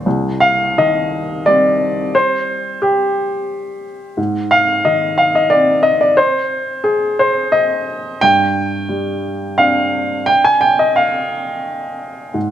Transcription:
0.06 2.10 C2 medium
0.40 0.76 F5 medium
0.78 1.87 D#3 soft
0.78 1.46 D#5 medium
1.46 4.15 G3 soft
1.46 4.15 C4 soft
1.46 2.14 D5 medium
2.15 2.83 C5 medium
2.82 3.83 G4 medium
4.17 6.13 G#2 medium
4.51 4.84 F5 medium
4.85 5.91 D#3 soft
4.85 5.18 D#5 medium
5.18 5.35 F5 medium
5.35 5.52 D#5 medium
5.50 8.17 C4 soft
5.50 5.84 D5 medium
5.83 6.00 D#5 medium
6.01 6.17 D5 medium
6.17 6.85 C5 medium
6.84 7.19 G#4 medium
7.19 7.54 C5 medium
7.52 8.21 D#5 medium
8.21 10.25 G2 medium
8.21 9.59 G5 loud
8.89 10.00 G3 soft
9.58 12.31 C4 soft
9.58 12.31 D4 soft
9.58 10.28 F5 medium
10.26 10.45 G5 medium
10.45 10.62 G#5 medium
10.61 10.79 G5 medium
10.79 10.97 D#5 medium
10.96 11.31 F5 medium
12.34 12.51 G#2 soft

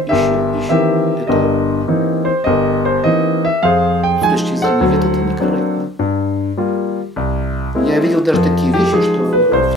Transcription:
0.09 0.62 G1 medium
0.09 0.70 G4 medium
0.09 0.69 A#4 medium
0.09 0.68 E5 medium
0.69 1.11 D#3 medium
0.69 1.11 E3 soft
0.69 1.11 A#3 soft
0.69 1.11 C4 soft
0.69 1.28 G4 medium
0.69 1.28 A#4 medium
0.69 1.30 E5 medium
1.27 1.79 G1 medium
1.27 1.80 G2 medium
1.27 2.42 G4 soft
1.27 2.42 A#4 medium
1.27 1.82 D#5 medium
1.88 2.28 E3 medium
1.88 2.28 A#3 soft
1.88 2.29 C4 soft
1.88 2.29 D#4 medium
2.25 2.45 C5 medium
2.44 2.97 G1 medium
2.44 3.59 G4 medium
2.44 3.59 A#4 medium
2.44 2.81 D#5 medium
2.85 3.05 C5 medium
3.04 3.46 E3 medium
3.04 3.46 A#3 soft
3.04 3.46 C4 soft
3.04 3.46 D#4 medium
3.04 3.44 D#5 medium
3.45 3.64 E5 medium
3.63 4.14 F2 medium
3.63 4.77 G#4 medium
3.63 4.62 C5 medium
3.63 3.99 F5 medium
4.03 4.21 G5 medium
4.21 4.63 F3 soft
4.21 4.63 G#3 soft
4.21 4.63 D#4 medium
4.21 4.32 G#5 medium
4.62 5.76 A4 medium
4.62 5.76 C5 medium
4.62 5.75 F#5 medium
4.81 5.31 D2 medium
4.81 5.31 F#3 medium
5.40 5.81 F#3 soft
5.40 5.81 A#3 soft
5.40 5.81 C4 soft
5.40 5.81 D4 medium
5.99 6.49 G2 medium
6.57 6.98 G3 soft
6.57 6.98 A#3 soft
6.57 6.98 F4 medium
7.16 7.67 C2 medium
7.75 8.16 G#3 soft
7.75 8.16 A#3 soft
7.75 8.16 C4 soft
7.75 8.16 E4 soft
8.34 8.84 F2 medium
8.34 8.84 F3 medium
8.73 8.91 G4 medium
8.92 9.33 F3 soft
8.92 9.33 G#3 soft
8.92 9.34 D#4 medium
8.92 9.30 G#4 medium
9.33 9.50 B4 medium
9.52 9.75 C2 medium
9.52 9.75 C5 medium

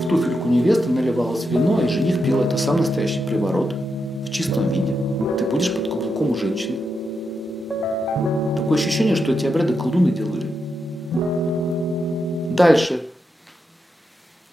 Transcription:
0.00 1.47 E3 medium
0.00 1.48 B3 medium
0.00 1.50 F#4 medium
0.00 1.54 G#4 medium
0.00 1.52 D#5 medium
0.00 2.29 A5 medium
1.51 2.26 E3 medium
1.51 2.27 B3 medium
1.51 2.27 F#4 medium
1.51 2.28 G#4 medium
1.56 2.29 D#5 medium
2.23 4.43 C#3 medium
2.23 4.44 G#3 medium
2.28 4.46 E4 medium
2.28 4.47 B4 medium
2.33 4.48 D#5 medium
4.48 5.23 C#3 medium
4.48 5.23 G#3 medium
4.48 4.58 D#4 soft
4.48 5.24 B4 medium
4.52 5.25 C#5 medium
4.57 5.20 E4 medium
5.19 7.76 A3 medium
5.19 7.77 E4 medium
5.23 7.78 F#4 medium
5.23 7.79 G4 medium
5.27 7.80 B4 medium
5.27 7.44 C#5 medium
7.71 7.82 C#5 medium
7.83 8.06 E5 medium
8.08 8.43 G5 medium
8.16 11.10 D3 medium
8.16 11.11 A3 medium
8.20 11.12 E4 medium
8.20 11.14 F#4 medium
8.25 11.15 C#5 medium
11.12 12.86 E3 medium
11.12 12.86 B3 medium
11.17 12.86 F#4 medium
11.17 12.86 G#4 medium
11.22 12.86 D#5 medium

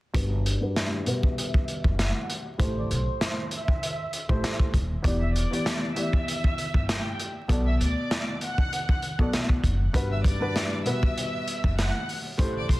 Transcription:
0.14 0.53 G1 loud
0.14 0.57 G2 medium
0.14 0.58 G3 medium
0.14 0.58 F#4 medium
0.14 0.58 B4 loud
0.14 kick loud
0.14 closed hi-hat loud
0.32 0.44 E5 medium
0.32 0.44 E6 medium
0.44 1.02 D5 medium
0.44 1.03 D6 medium
0.44 closed hi-hat medium
0.61 1.02 G2 medium
0.61 1.03 G3 medium
0.61 1.03 F#4 medium
0.61 1.03 B4 medium
0.76 snare loud
0.76 closed hi-hat medium
1.05 2.48 B2 medium
1.05 2.48 G3 medium
1.05 2.49 F#4 medium
1.05 2.49 B4 medium
1.05 1.94 E5 medium
1.05 1.94 E6 medium
1.05 closed hi-hat medium
1.23 kick medium
1.38 closed hi-hat medium
1.54 kick loud
1.68 closed hi-hat medium
1.84 2.10 F#1 medium
1.84 kick medium
1.99 2.26 F#5 medium
1.99 2.26 F#6 medium
1.99 snare loud
1.99 closed hi-hat loud
2.30 closed hi-hat medium
2.58 2.85 A1 loud
2.58 4.01 A2 medium
2.58 4.01 A3 medium
2.58 4.01 G4 medium
2.58 4.02 C5 loud
2.58 kick loud
2.58 closed hi-hat medium
2.78 2.89 D5 medium
2.78 2.90 D6 medium
2.91 3.04 B1 medium
2.91 3.48 C5 medium
2.91 3.49 C6 medium
2.91 closed hi-hat medium
3.21 snare loud
3.21 closed hi-hat medium
3.51 4.40 E5 medium
3.51 4.41 E6 medium
3.51 closed hi-hat medium
3.68 kick medium
3.83 closed hi-hat medium
4.13 closed hi-hat medium
4.28 4.41 A1 medium
4.28 4.70 A2 medium
4.28 4.70 A3 medium
4.28 4.71 G4 medium
4.28 4.71 C5 loud
4.28 kick medium
4.44 snare loud
4.44 closed hi-hat loud
4.59 kick medium
4.74 4.99 D#1 medium
4.74 kick medium
4.74 closed hi-hat medium
5.02 5.43 E1 loud
5.02 5.47 E3 medium
5.02 5.47 B3 medium
5.02 5.47 G4 medium
5.02 5.48 D5 loud
5.02 kick loud
5.02 closed hi-hat medium
5.21 5.33 E5 medium
5.21 5.34 E6 medium
5.35 5.92 D5 medium
5.35 5.93 D6 medium
5.35 closed hi-hat medium
5.51 5.92 E3 medium
5.51 5.93 B3 medium
5.51 5.93 G4 medium
5.51 5.93 D5 loud
5.51 closed hi-hat medium
5.66 snare loud
5.66 closed hi-hat medium
5.95 7.38 E3 medium
5.95 7.38 B3 medium
5.95 7.38 G4 medium
5.95 7.39 D5 medium
5.95 6.83 E5 medium
5.95 6.84 E6 medium
5.95 closed hi-hat medium
6.13 kick medium
6.28 closed hi-hat loud
6.44 kick medium
6.58 closed hi-hat medium
6.74 6.99 G1 medium
6.74 kick medium
6.89 7.17 G4 medium
6.89 7.16 G5 medium
6.89 snare loud
6.89 closed hi-hat loud
7.20 closed hi-hat medium
7.48 7.74 B1 loud
7.48 8.91 B2 medium
7.48 8.91 B3 medium
7.48 8.91 A4 medium
7.48 8.92 D5 loud
7.48 kick loud
7.48 closed hi-hat medium
7.65 7.78 E5 medium
7.65 7.79 E6 medium
7.80 7.94 D2 medium
7.80 8.38 D5 medium
7.80 8.38 D6 medium
7.80 closed hi-hat medium
8.11 snare loud
8.11 closed hi-hat medium
8.41 9.30 F#5 loud
8.41 9.30 F#6 medium
8.41 closed hi-hat medium
8.58 kick medium
8.73 closed hi-hat medium
8.89 kick loud
9.02 closed hi-hat medium
9.19 9.30 B1 medium
9.19 9.60 B2 medium
9.19 9.60 B3 medium
9.19 9.61 A4 medium
9.19 9.61 D5 loud
9.19 kick medium
9.33 snare loud
9.33 closed hi-hat loud
9.49 kick medium
9.64 9.89 F#1 medium
9.64 kick medium
9.64 closed hi-hat medium
9.93 10.33 G1 loud
9.93 10.37 G2 medium
9.93 10.37 G3 medium
9.93 10.38 F#4 medium
9.93 10.38 B4 loud
9.93 kick loud
9.93 closed hi-hat loud
10.11 10.24 E5 medium
10.11 10.24 E6 medium
10.24 10.82 D5 medium
10.24 10.82 D6 medium
10.24 kick medium
10.24 closed hi-hat medium
10.40 10.82 G2 medium
10.40 10.82 G3 medium
10.40 10.83 F#4 medium
10.40 10.83 B4 loud
10.56 snare loud
10.56 closed hi-hat medium
10.84 12.28 B2 medium
10.84 12.28 G3 medium
10.84 12.28 F#4 medium
10.84 12.28 B4 medium
10.84 11.73 E5 medium
10.84 11.73 E6 medium
10.84 closed hi-hat medium
11.03 kick medium
11.18 closed hi-hat loud
11.48 closed hi-hat medium
11.64 11.89 F#1 medium
11.64 kick medium
11.78 12.06 F#5 medium
11.78 12.06 F#6 medium
11.78 snare loud
11.78 closed hi-hat loud
12.09 open hi-hat medium
12.38 12.64 A1 loud
12.38 12.79 A2 loud
12.38 12.79 A3 medium
12.38 12.79 G4 medium
12.38 12.79 C5 loud
12.38 kick loud
12.38 closed hi-hat loud
12.57 12.69 D5 medium
12.57 12.69 D6 medium
12.69 12.79 B1 medium
12.69 12.79 C5 medium
12.69 12.79 C6 medium
12.69 kick medium
12.69 closed hi-hat medium

